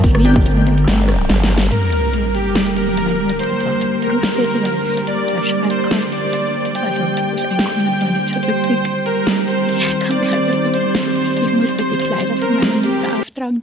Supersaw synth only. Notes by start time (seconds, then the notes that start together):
1.71 A#4
2.35 G4
2.76 A#4
3.39 C5
4.02 A#4
5.07 D5
5.70 C5
6.12 D5
6.75 G5
7.38 G5
8.43 C5
9.06 A#4
9.48 C5
10.11 D5
10.74 C5
11.79 C5
12.41 A#4
12.83 G4